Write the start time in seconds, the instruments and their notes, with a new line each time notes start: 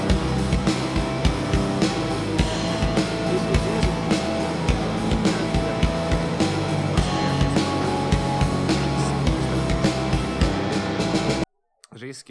Already playing: overdriven electric guitar G3 C4 E4
0.09 picked electric bass C2, overdriven electric guitar C3 E3 G3 C4 E4, kick, open hi-hat
0.38 open hi-hat
0.53 kick
0.65 picked electric bass C2, overdriven electric guitar E3 G3 C4 E4, snare, open hi-hat
0.94 overdriven electric guitar G3 C4 E4, kick, open hi-hat
1.22 picked electric bass G2, overdriven electric guitar C3 E3 G3 C4 E4, kick
1.26 open hi-hat
1.53 picked electric bass G2, kick, open hi-hat
1.81 picked electric bass A1, overdriven electric guitar E3 G3 C4 E4, snare, open hi-hat
2.11 picked electric bass G#1, open hi-hat
2.37 picked electric bass A1, overdriven electric guitar A2 E3 A3 C4 E4, kick, crash
2.67 picked electric bass A1, open hi-hat
2.82 kick
2.95 picked electric bass A1, overdriven electric guitar E3 A3 C4 E4, snare, open hi-hat
3.25 picked electric bass A1, overdriven electric guitar A3 C4 E4, open hi-hat
3.53 picked electric bass A1, overdriven electric guitar A2 E3 A3 C4 E4, kick, open hi-hat
3.82 picked electric bass A1, kick, open hi-hat
4.11 picked electric bass E1, overdriven electric guitar E3 A3 C4 E4, snare, open hi-hat
4.40 picked electric bass E2, open hi-hat
4.68 picked electric bass A1, overdriven electric guitar A2 E3 A3, kick, open hi-hat
4.72 overdriven electric guitar C4 E4
4.97 open hi-hat
5.11 kick
5.24 picked electric bass A1, overdriven electric guitar E3 A3 C4 E4, snare, open hi-hat
5.53 overdriven electric guitar A3 C4 E4, kick, open hi-hat
5.81 picked electric bass E2, overdriven electric guitar A2 E3 A3 C4 E4, kick, open hi-hat
6.11 picked electric bass E2, kick, open hi-hat
6.39 picked electric bass G1, overdriven electric guitar E3 A3 C4 E4, snare, open hi-hat
6.68 picked electric bass G1, open hi-hat
6.96 picked electric bass F#1, overdriven electric guitar F#2 C#3 F#3 A3 C#4 F#4, kick, crash
7.26 picked electric bass F#1, open hi-hat
7.41 kick
7.54 picked electric bass F#1, overdriven electric guitar F#3 A3 C#4 F#4, snare, open hi-hat
7.82 picked electric bass F#1, overdriven electric guitar F#3 A3 C#4 F#4, open hi-hat
8.11 picked electric bass F#1, overdriven electric guitar F#2 C#3 F#3 A3 C#4 F#4, kick, open hi-hat
8.41 picked electric bass F#1, kick, open hi-hat
8.68 picked electric bass C#2, overdriven electric guitar F#3 A3 C#4 F#4, snare, open hi-hat
8.98 picked electric bass C#2, open hi-hat
9.26 picked electric bass C2, overdriven electric guitar C3 E3 G3 C4 E4, kick, open hi-hat
9.55 open hi-hat
9.70 kick
9.82 picked electric bass C2, overdriven electric guitar E3 G3 C4 E4, snare, open hi-hat
10.11 overdriven electric guitar G3 C4 E4, kick, open hi-hat
10.39 picked electric bass G2, overdriven electric guitar C3 E3 G3 C4 E4, kick, snare
10.69 picked electric bass G2, snare
10.95 picked electric bass A1, overdriven electric guitar E3 G3 C4, snare
10.99 overdriven electric guitar E4
11.14 snare
11.27 picked electric bass C2, snare